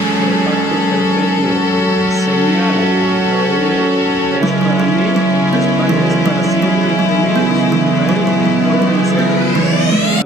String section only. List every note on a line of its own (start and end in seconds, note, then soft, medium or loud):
0.00 4.39 F#3 medium
0.00 7.32 C#4 medium
0.00 1.47 G#4 medium
0.00 4.39 A4 medium
1.50 4.40 F#4 medium
4.43 10.22 C#3 medium
4.43 10.22 G#3 medium
4.43 10.22 E4 medium
7.36 10.22 B3 medium